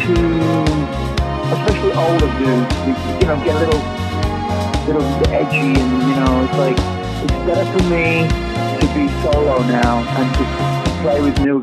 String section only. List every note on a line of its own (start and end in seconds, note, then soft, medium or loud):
0.00 1.16 C#3 medium
0.00 1.16 G#3 medium
0.00 1.16 A#3 medium
0.00 1.16 F4 loud
1.19 3.20 C#3 medium
1.19 3.20 F3 medium
1.19 3.20 C4 medium
1.19 3.20 D#4 loud
3.22 7.25 D#3 medium
3.22 4.98 G#3 medium
3.22 4.98 A#3 medium
3.22 4.98 F#4 medium
4.99 7.26 F#3 medium
4.99 7.26 C#4 medium
4.99 7.26 F#4 medium
7.29 9.31 C#3 medium
7.29 9.31 G#3 medium
7.29 9.31 A#3 medium
7.29 9.31 F4 loud
9.32 11.35 C#3 medium
9.32 11.35 F3 medium
9.32 11.35 C4 medium
9.32 11.35 D#4 loud
11.39 11.45 D#3 medium
11.39 11.45 G#3 medium
11.39 11.45 A#3 medium
11.39 11.45 F#4 loud